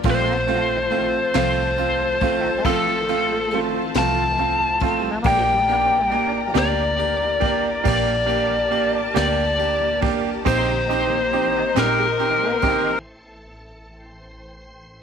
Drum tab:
RD |xxxxxx|xxxxxx|xxxxxx|xxxxxx|
SD |---o--|---o--|---o--|---o--|
BD |o----o|o----o|o----o|o----o|

RD |xxxxxx|
SD |---o--|
BD |o----o|